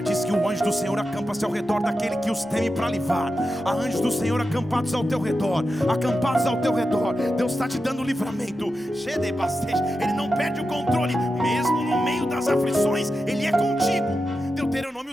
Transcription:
Already playing: B2 F#3 D#4 B4 F5
0.06 F#4 D#5
0.34 D#5
0.60 G#4 F5
0.85 C#3
1.13 G#3
1.41 F4
1.69 G#3 G#5
1.84 F5
1.97 D#5
2.11 C#5
2.53 F#2 F#4 A#4 C#5
2.81 C#3 D#5
3.10 F#3 F5
3.37 A#3 F#5
3.66 C#3 C#5
3.94 F#3 D#4 G#4 B4
4.22 G#2
4.49 D#3
4.75 B3
5.01 D#3
5.28 B3 G#4
5.55 D#3
5.81 B2 F#4 C#5
6.08 F#3 D#5
6.35 B3 F5
6.62 D#4 D#5
6.91 F#3 D#5
7.19 B3 F#4 A#4 C#5
7.47 C#3
7.74 A#3
8.01 C#3
8.29 G#3
8.58 F4
8.88 G#4
9.14 F#2 F#4 G#4 D#5
9.43 C#3 F5
9.73 F#3 F#5
10.02 G#3 G#5
10.32 C#3 F5
10.61 F#3
10.87 B2 B4 D#5 F#5
11.14 F#3 G#5
11.40 B3 A#5
11.65 D#4 B5
11.91 F#3 F#5
12.21 B3
12.46 C#3 F#4 G#4 C#5
12.75 G#3 F#4 G#4 D#5
13.02 C#3
13.29 G#3
13.53 C#3 G#4 F5
13.80 G#3 A#4 C#5 F#5
14.07 F#2
14.34 C#3
14.62 A#3

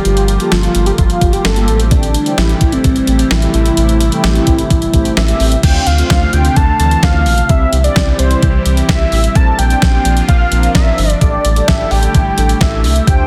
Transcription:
Already playing: D3 F3 G3 A#3 F4 G4
0.05 G1 A#3 F4 G4, closed hi-hat
0.17 closed hi-hat
0.28 closed hi-hat
0.40 A#3 F4 A4, closed hi-hat
0.52 G1 F4, snare, closed hi-hat
0.63 closed hi-hat
0.75 G1, closed hi-hat
0.86 G4, closed hi-hat
0.98 G1 F4, kick, closed hi-hat
1.10 closed hi-hat
1.21 G1 A#3 F4 G4, kick, closed hi-hat
1.33 G4, closed hi-hat
1.45 G1 A4, snare, closed hi-hat
1.56 A#3 F4 G4, closed hi-hat
1.68 A1 C3 E3 G3 A3 C4 E4 G4, closed hi-hat
1.80 closed hi-hat
1.91 D4, kick, closed hi-hat
2.03 closed hi-hat
2.14 closed hi-hat
2.26 A3 C4 G4, closed hi-hat
2.38 A1 E4, snare, closed hi-hat
2.49 closed hi-hat
2.61 A1, kick, closed hi-hat
2.72 C4, closed hi-hat
2.84 A1, kick, closed hi-hat
2.96 closed hi-hat
3.07 A1 A3 C4 G4, closed hi-hat
3.19 C4, closed hi-hat
3.31 A1 E4, snare, closed hi-hat
3.42 A3 C4 G4, closed hi-hat
3.54 A1 E4, closed hi-hat
3.66 closed hi-hat
3.77 A1 A3 C4 G4, closed hi-hat
3.89 closed hi-hat
4.01 closed hi-hat
4.12 A3 C4 G4, closed hi-hat
4.24 A1, snare, closed hi-hat
4.35 closed hi-hat
4.47 A1, kick, closed hi-hat
4.59 closed hi-hat
4.70 A1, kick, closed hi-hat
4.82 closed hi-hat
4.94 A1 A3 C4 G4, kick, closed hi-hat
5.05 closed hi-hat
5.17 A1 E5, snare, closed hi-hat
5.28 A3 C4 G4, closed hi-hat
5.40 A1, open hi-hat
5.52 closed hi-hat
5.63 D2 C3 D3 A3 C4 D4 F4 F5 G5, kick, closed hi-hat, crash
5.87 D2 F5, closed hi-hat
5.98 C4 D4 F4, closed hi-hat
6.10 D2 F5, kick, snare, closed hi-hat
6.33 D2 G5, closed hi-hat
6.45 closed hi-hat
6.56 D2 A5, kick, closed hi-hat
6.80 D2 E3 C4 D4 A5, closed hi-hat
6.91 closed hi-hat
7.03 D2 F5, kick, snare, closed hi-hat
7.26 A#1, open hi-hat
7.38 closed hi-hat
7.49 C2 C3 E3 G3 C4 E4 G4 E5, kick, closed hi-hat
7.73 C2, closed hi-hat
7.84 C4 E4 G4 D5, closed hi-hat
7.96 C2, kick, snare, closed hi-hat
8.19 C2 C5, closed hi-hat
8.31 closed hi-hat
8.43 C2, kick, closed hi-hat
8.66 C2 C4 E4 G4, closed hi-hat
8.77 closed hi-hat
8.89 C2 E5, kick, snare, closed hi-hat
9.12 A1, open hi-hat
9.24 closed hi-hat
9.35 A#1 F3 A#3 C4 D4 F4 A#4 A5, kick, closed hi-hat
9.59 A#1 G5, closed hi-hat
9.70 C4 D4 G4, closed hi-hat
9.82 A#1, kick, snare, closed hi-hat
10.05 A#1, closed hi-hat
10.17 closed hi-hat
10.28 A#1 F5, kick, closed hi-hat
10.52 A#1 C4 D4 A#4, closed hi-hat
10.63 closed hi-hat
10.75 A#1 E5, kick, snare, closed hi-hat
10.98 G1, open hi-hat
11.10 closed hi-hat
11.21 A1 D3 G3 A3 D4 E4 G4 A4 D5, kick, closed hi-hat
11.45 A1, closed hi-hat
11.56 D4 G4 A4, closed hi-hat
11.67 A1 E5, kick, snare, closed hi-hat
11.91 A1 G5, open hi-hat
12.03 closed hi-hat
12.15 A1, kick, closed hi-hat
12.38 A1 D4 G4 A4, closed hi-hat
12.49 closed hi-hat
12.61 A1 E5, kick, snare, closed hi-hat
12.84 C2, open hi-hat
12.96 closed hi-hat
13.07 D2 C3 F3 D4 F4 C5 G5, kick, closed hi-hat

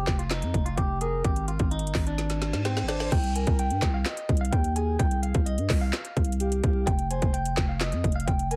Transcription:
Already playing: G4
0.07 F1, kick, snare, clap
0.19 F4, closed hi-hat
0.30 D#4, snare, clap, closed hi-hat
0.42 F2, closed hi-hat
0.54 F1, kick, closed hi-hat
0.66 F4, closed hi-hat
0.77 F1 G4, kick, closed hi-hat
1.01 G#4 A#4, closed hi-hat
1.24 G#1 G4, kick, closed hi-hat
1.36 closed hi-hat
1.48 F4, closed hi-hat
1.59 G#1, kick, closed hi-hat
1.71 D#4, closed hi-hat
1.79 G1, closed hi-hat
1.87 closed hi-hat
1.94 G#1, kick, snare, clap, open hi-hat
2.07 D4, closed hi-hat
2.18 snare, closed hi-hat, reverse cymbal
2.30 snare, closed hi-hat
2.42 snare, closed hi-hat
2.53 G#2, snare, closed hi-hat
2.65 C4, snare, closed hi-hat
2.77 snare
2.83 G#1
2.88 D4 C5, snare, closed hi-hat
3.00 snare
3.12 C2 G5, kick, closed hi-hat, crash
3.24 closed hi-hat
3.35 A#4 G#5, closed hi-hat
3.47 C2, kick, closed hi-hat
3.59 G5, closed hi-hat
3.70 G2, closed hi-hat
3.82 C2, kick, snare, clap, closed hi-hat
3.94 F5
4.05 D#5, snare, clap, closed hi-hat
4.17 closed hi-hat
4.29 C2, kick, closed hi-hat
4.37 F5, closed hi-hat
4.45 closed hi-hat
4.52 D#2 G5, kick, closed hi-hat
4.64 closed hi-hat
4.76 G#4 G#5, closed hi-hat
4.99 C2 G5, kick, closed hi-hat
5.11 closed hi-hat
5.23 F5, closed hi-hat
5.34 C2, kick, closed hi-hat
5.46 D#5, closed hi-hat
5.58 G2, closed hi-hat
5.70 C2, kick, snare, clap, open hi-hat
5.81 F5
5.93 snare, clap, closed hi-hat
6.05 closed hi-hat
6.17 C2, kick, closed hi-hat
6.25 closed hi-hat
6.32 closed hi-hat
6.40 G4, closed hi-hat
6.52 closed hi-hat
6.64 C2 G4, kick, closed hi-hat
6.87 F1 G5, kick, closed hi-hat
6.99 closed hi-hat
7.10 C5 G#5, closed hi-hat
7.22 F1, kick, closed hi-hat
7.34 G5, closed hi-hat
7.45 closed hi-hat
7.57 F1, kick, snare, clap, closed hi-hat
7.69 F5
7.80 D#5, snare, clap, closed hi-hat
7.92 F2, closed hi-hat
8.04 F1, kick, closed hi-hat
8.12 F5, closed hi-hat
8.20 closed hi-hat
8.27 F1 G5, kick, closed hi-hat
8.39 closed hi-hat
8.51 A#4 G#5, closed hi-hat

